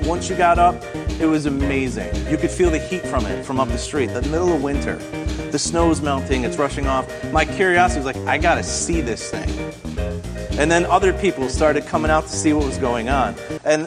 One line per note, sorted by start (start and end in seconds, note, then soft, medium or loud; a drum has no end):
0.02 muted clean electric guitar stroke soft
0.02 kick loud
0.02 snare loud
0.15 0.25 F2 loud
0.15 0.28 G4 medium
0.15 0.29 A#4 medium
0.15 0.30 D#5 medium
0.15 closed hi-hat soft
0.28 0.38 C#2 loud
0.28 0.49 G4 medium
0.28 0.43 A#4 medium
0.28 0.42 D#5 loud
0.28 open hi-hat medium
0.41 0.51 D2 loud
0.41 muted clean electric guitar stroke soft
0.41 closed hi-hat soft
0.55 0.73 D#2 loud
0.55 0.75 G4 medium
0.55 0.76 A#4 medium
0.55 0.76 D5 medium
0.55 kick loud
0.55 closed hi-hat medium
0.69 closed hi-hat soft
0.81 0.97 G4 medium
0.81 0.96 A#4 medium
0.81 0.95 D5 medium
0.81 closed hi-hat medium
0.94 1.03 D#3 medium
0.94 1.08 G4 medium
0.94 1.09 A#4 medium
0.94 1.09 D5 medium
0.94 closed hi-hat medium
1.07 muted clean electric guitar stroke soft
1.07 kick loud
1.07 snare loud
1.20 1.29 D#3 medium
1.20 1.35 A#4 medium
1.20 1.35 D5 medium
1.20 closed hi-hat soft
1.24 1.34 G4 medium
1.33 muted clean electric guitar stroke soft
1.33 closed hi-hat medium
1.46 1.56 D#2 loud
1.46 muted clean electric guitar stroke soft
1.46 closed hi-hat soft
1.60 1.78 F2 loud
1.60 1.80 G#4 loud
1.60 1.74 C5 loud
1.60 1.73 D#5 loud
1.60 kick loud
1.60 closed hi-hat medium
1.73 muted clean electric guitar stroke soft
1.73 closed hi-hat medium
1.86 2.04 A#1 loud
1.86 muted clean electric guitar stroke soft
1.86 closed hi-hat medium
2.00 2.13 G#4 medium
2.00 2.14 C5 medium
2.00 2.14 D#5 medium
2.00 closed hi-hat medium
2.12 2.38 C2 loud
2.12 muted clean electric guitar stroke medium
2.12 kick loud
2.12 snare loud
2.26 2.37 G#4 medium
2.26 2.39 C5 medium
2.26 2.40 D#5 medium
2.26 closed hi-hat soft
2.38 2.56 B1 loud
2.38 2.54 G#4 medium
2.38 2.52 C5 medium
2.38 2.51 D#5 medium
2.38 open hi-hat medium
2.52 muted clean electric guitar stroke medium
2.52 closed hi-hat medium
2.65 2.83 C2 loud
2.65 2.85 G4 medium
2.65 2.85 A#4 loud
2.65 2.85 D#5 loud
2.65 kick loud
2.65 closed hi-hat medium
2.78 closed hi-hat soft
2.90 3.04 G4 medium
2.90 3.03 A#4 medium
2.90 3.02 D#5 medium
2.90 closed hi-hat medium
3.03 3.13 C3 loud
3.03 3.15 G4 medium
3.03 3.16 A#4 medium
3.03 3.16 D#5 medium
3.03 closed hi-hat soft
3.16 muted clean electric guitar stroke medium
3.16 muted fingered electric bass stroke medium
3.16 kick loud
3.16 snare loud
3.29 3.39 C3 loud
3.29 3.43 G4 medium
3.29 3.43 A#4 medium
3.29 3.44 D#5 medium
3.29 closed hi-hat medium
3.43 muted clean electric guitar stroke soft
3.43 closed hi-hat medium
3.56 3.74 A#2 medium
3.56 muted clean electric guitar stroke medium
3.56 snare soft
3.56 closed hi-hat soft
3.69 3.89 G4 medium
3.69 3.83 A#4 medium
3.69 3.81 D#5 loud
3.69 kick loud
3.69 closed hi-hat medium
3.82 muted clean electric guitar stroke medium
3.82 closed hi-hat medium
3.95 4.14 G2 medium
3.95 muted clean electric guitar stroke soft
3.95 closed hi-hat medium
4.08 4.20 G4 soft
4.08 4.21 A#4 medium
4.08 4.21 D#5 medium
4.08 closed hi-hat medium
4.21 muted clean electric guitar stroke soft
4.21 kick loud
4.21 snare loud
4.34 4.44 F2 medium
4.34 4.44 G4 medium
4.34 4.46 A#4 medium
4.34 4.47 D#5 medium
4.34 closed hi-hat soft
4.46 4.57 C#2 loud
4.46 4.67 G4 medium
4.46 4.60 A#4 medium
4.46 4.59 D#5 medium
4.46 open hi-hat medium
4.60 4.69 D2 loud
4.60 muted clean electric guitar stroke soft
4.60 closed hi-hat soft
4.73 4.93 D#2 loud
4.73 4.94 D#4 medium
4.73 4.94 G4 medium
4.73 4.94 D5 loud
4.73 kick loud
4.73 closed hi-hat medium
4.87 closed hi-hat soft
4.99 5.13 D#4 medium
4.99 5.13 G4 medium
4.99 5.11 D5 medium
4.99 closed hi-hat medium
5.13 5.22 D#3 medium
5.13 5.25 D#4 medium
5.13 5.26 G4 medium
5.13 5.27 D5 medium
5.13 closed hi-hat soft
5.26 muted fingered electric bass stroke soft
5.26 muted clean electric guitar stroke soft
5.26 kick loud
5.26 snare loud
5.39 5.48 D#3 medium
5.39 5.51 D#4 medium
5.39 5.52 G4 medium
5.39 5.53 D5 medium
5.39 closed hi-hat soft
5.52 muted clean electric guitar stroke soft
5.52 closed hi-hat medium
5.65 5.75 D#2 medium
5.65 muted clean electric guitar stroke soft
5.65 snare soft
5.65 closed hi-hat medium
5.78 5.97 F2 loud
5.78 5.99 F4 loud
5.78 5.92 G#4 medium
5.78 5.91 D#5 loud
5.78 kick loud
5.78 closed hi-hat medium
5.92 muted clean electric guitar stroke medium
5.92 closed hi-hat medium
6.05 6.23 F2 loud
6.05 muted clean electric guitar stroke soft
6.05 closed hi-hat medium
6.17 6.30 F4 medium
6.17 6.30 G#4 medium
6.17 6.31 D#5 medium
6.17 closed hi-hat soft
6.31 muted clean electric guitar stroke medium
6.31 kick loud
6.31 snare loud
6.44 6.53 F3 loud
6.44 6.56 F4 medium
6.44 6.57 G#4 medium
6.44 6.58 D#5 medium
6.44 closed hi-hat soft
6.56 6.77 F4 medium
6.56 6.70 G#4 medium
6.56 6.68 D#5 medium
6.56 open hi-hat medium
6.70 6.80 B1 medium
6.70 muted clean electric guitar stroke soft
6.70 closed hi-hat soft
6.82 7.02 C2 loud
6.82 7.03 G4 medium
6.82 7.04 A#4 loud
6.82 7.04 D#5 medium
6.82 kick loud
6.82 closed hi-hat medium
6.96 closed hi-hat soft
7.08 7.21 G4 medium
7.08 7.21 A#4 medium
7.08 7.19 D#5 medium
7.08 closed hi-hat medium
7.20 7.32 C3 loud
7.20 7.34 G4 medium
7.20 7.35 A#4 medium
7.20 7.36 D#5 medium
7.20 closed hi-hat medium
7.35 muted clean electric guitar stroke soft
7.35 kick loud
7.35 snare loud
7.48 7.58 C3 loud
7.48 7.61 G4 medium
7.48 7.62 A#4 medium
7.48 7.63 D#5 medium
7.48 closed hi-hat medium
7.61 muted clean electric guitar stroke soft
7.61 closed hi-hat medium
7.74 7.94 A#2 loud
7.74 muted clean electric guitar stroke soft
7.74 closed hi-hat medium
7.87 8.08 G4 medium
7.87 8.01 A#4 medium
7.87 8.00 D#5 loud
7.87 kick loud
7.87 closed hi-hat medium
8.01 muted clean electric guitar stroke medium
8.01 closed hi-hat medium
8.13 8.33 G2 loud
8.13 muted clean electric guitar stroke soft
8.13 closed hi-hat medium
8.27 8.40 G4 medium
8.27 8.41 A#4 medium
8.27 8.41 D#5 medium
8.27 closed hi-hat soft
8.40 muted clean electric guitar stroke soft
8.40 kick loud
8.40 snare loud
8.54 8.63 F2 loud
8.54 8.65 G4 medium
8.54 8.67 A#4 medium
8.54 8.67 D#5 medium
8.54 closed hi-hat soft
8.66 8.77 C#2 loud
8.66 8.86 G4 medium
8.66 8.81 A#4 medium
8.66 8.79 D#5 medium
8.66 open hi-hat medium
8.80 8.89 D2 loud
8.80 muted clean electric guitar stroke soft
8.80 closed hi-hat medium
8.93 9.11 D#2 loud
8.93 9.13 G4 medium
8.93 9.13 A#4 medium
8.93 9.14 D5 medium
8.93 kick loud
8.93 closed hi-hat medium
9.06 closed hi-hat soft
9.19 9.33 G4 medium
9.19 9.32 A#4 medium
9.19 9.31 D5 medium
9.19 closed hi-hat medium
9.33 9.42 D#3 loud
9.33 9.45 G4 medium
9.33 9.46 A#4 medium
9.33 9.47 D5 medium
9.33 closed hi-hat medium
9.45 muted fingered electric bass stroke medium
9.45 muted clean electric guitar stroke soft
9.45 kick loud
9.45 snare loud
9.57 9.68 D#3 loud
9.57 9.70 G4 medium
9.57 9.71 A#4 medium
9.57 9.72 D5 medium
9.57 closed hi-hat medium
9.71 muted clean electric guitar stroke soft
9.71 closed hi-hat medium
9.85 9.94 D#2 loud
9.85 muted clean electric guitar stroke medium
9.85 snare soft
9.85 closed hi-hat soft
9.97 10.16 F2 medium
9.97 10.17 G#4 medium
9.97 10.11 C5 medium
9.97 10.10 D#5 loud
9.97 kick loud
9.97 closed hi-hat medium
10.11 muted clean electric guitar stroke medium
10.11 closed hi-hat medium
10.23 10.42 A#1 loud
10.23 muted clean electric guitar stroke soft
10.23 closed hi-hat medium
10.35 10.47 G#4 medium
10.35 10.48 C5 medium
10.35 10.49 D#5 medium
10.35 closed hi-hat medium
10.48 10.75 C2 medium
10.48 muted clean electric guitar stroke soft
10.48 kick loud
10.48 snare loud
10.61 10.72 G#4 medium
10.61 10.74 C5 medium
10.61 10.74 D#5 medium
10.61 closed hi-hat soft
10.74 10.94 B1 loud
10.74 10.94 G#4 medium
10.74 10.87 C5 loud
10.74 10.86 D#5 loud
10.74 open hi-hat medium
10.87 muted clean electric guitar stroke soft
10.87 closed hi-hat soft
10.99 11.21 C2 loud
10.99 11.20 G4 medium
10.99 11.21 A#4 medium
10.99 11.22 D#5 loud
10.99 kick medium
10.99 closed hi-hat medium
11.16 closed hi-hat soft
11.26 11.41 G4 medium
11.26 11.40 A#4 medium
11.26 11.39 D#5 medium
11.26 closed hi-hat medium
11.40 11.50 C3 loud
11.40 11.52 G4 medium
11.40 11.53 A#4 medium
11.40 11.53 D#5 medium
11.40 closed hi-hat medium
11.53 muted clean electric guitar stroke medium
11.53 kick loud
11.53 snare loud
11.66 11.77 C3 loud
11.66 11.79 G4 medium
11.66 11.79 A#4 medium
11.66 11.80 D#5 medium
11.66 closed hi-hat soft
11.80 muted clean electric guitar stroke soft
11.80 closed hi-hat medium
11.93 12.12 A#2 medium
11.93 muted clean electric guitar stroke soft
11.93 snare soft
11.93 closed hi-hat soft
12.05 12.25 G4 medium
12.05 12.19 A#4 medium
12.05 12.17 D#5 loud
12.05 kick loud
12.05 closed hi-hat medium
12.19 muted clean electric guitar stroke soft
12.19 closed hi-hat medium
12.32 12.51 G2 medium
12.32 muted clean electric guitar stroke soft
12.32 closed hi-hat medium
12.44 12.57 G4 medium
12.44 12.57 A#4 medium
12.44 12.59 D#5 medium
12.44 closed hi-hat medium
12.58 muted clean electric guitar stroke soft
12.58 kick loud
12.58 snare loud
12.71 12.81 F2 medium
12.71 12.82 G4 medium
12.71 12.83 A#4 medium
12.71 12.84 D#5 medium
12.71 closed hi-hat soft
12.83 12.94 C#2 loud
12.83 13.04 G4 medium
12.83 12.96 A#4 loud
12.83 12.95 D#5 loud
12.83 open hi-hat medium
12.96 13.07 D2 loud
12.96 muted clean electric guitar stroke medium
12.96 closed hi-hat medium
13.09 13.29 D#2 loud
13.09 13.30 G4 loud
13.09 13.30 A#4 loud
13.09 13.31 D5 loud
13.09 kick loud
13.09 closed hi-hat medium
13.25 closed hi-hat soft
13.36 13.50 G4 medium
13.36 13.49 A#4 medium
13.36 13.48 D5 medium
13.36 closed hi-hat medium
13.50 13.57 D#3 loud
13.50 13.57 G4 medium
13.50 13.57 A#4 medium
13.50 13.57 D5 medium
13.50 closed hi-hat medium